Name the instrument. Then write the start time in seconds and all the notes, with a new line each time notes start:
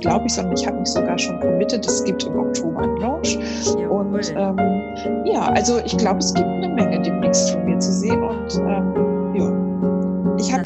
upright piano
Already playing: A#2 F3 A#3 D#4
0.06 D#2 F5
0.51 G#3 B3 C#4
0.96 G#3 B3 C#4 D#5
1.41 G#3 B3 C#4 C#5
1.88 G#3 B3 C#4 B4
2.34 G#3 B3 C#4
2.79 D#2 A#4
3.23 G#3 A#3 D4
3.66 G#3 A#3 D4 G#4
4.13 G#3 A#3 D4
4.58 G#3 A#3 D4 F5
5.05 G#3 A#3 D4
5.47 D#2 F#5
5.92 F#3 A#3 C#4
6.35 F#3 A#3 C#4 F5
6.79 F#3 A#3 C#4 D#5
7.22 F#3 A#3 C#4 C#5
7.66 F#3 A#3 C#4
8.10 D#2 A#4
8.53 F#3 G#3 C#4
8.96 F#3 G#3 C#4 G#4
9.39 F#3 G#3 C#4
9.82 F#3 G#3 C#4
10.24 F#3 G#3 C#4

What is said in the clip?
glaube ich, sondern ich habe mich sogar schon committed. Es gibt im Oktober einen Launch. Jawohl. Und ähm, ja, also ich glaube, es gibt eine Menge demnächst von mir zu sehen. Und ähm, ja, ich habe